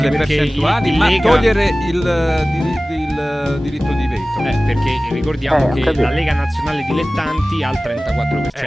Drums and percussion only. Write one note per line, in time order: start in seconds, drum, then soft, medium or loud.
0.10 snare medium
0.23 hi-hat pedal medium
0.23 ride medium
0.36 snare soft
0.47 snare soft
0.47 ride medium
0.60 ride medium
0.82 snare soft
0.95 ride medium
1.31 hi-hat pedal medium
1.31 ride medium
1.53 ride medium
1.66 ride medium
2.02 ride medium
2.38 hi-hat pedal medium
2.38 ride medium
2.60 snare medium
2.60 ride medium
2.73 ride medium
2.96 kick medium
3.10 ride medium
3.46 hi-hat pedal medium
3.46 ride medium
3.68 ride medium
3.81 ride medium
4.16 ride medium
4.52 hi-hat pedal medium
4.52 ride medium
4.65 snare soft
4.76 snare soft
4.88 hi-hat pedal medium
4.88 ride medium
5.10 ride soft
5.23 ride medium
5.36 snare soft
5.48 snare soft
5.59 hi-hat pedal medium
5.59 ride medium
5.82 snare medium
5.95 ride medium
6.31 ride medium
6.66 hi-hat pedal medium
6.66 ride medium
7.02 hi-hat pedal medium
7.13 snare medium
7.25 snare medium
7.38 kick medium
7.38 crash medium
7.73 hi-hat pedal medium
7.73 ride medium
7.96 snare medium
8.09 ride medium
8.45 ride medium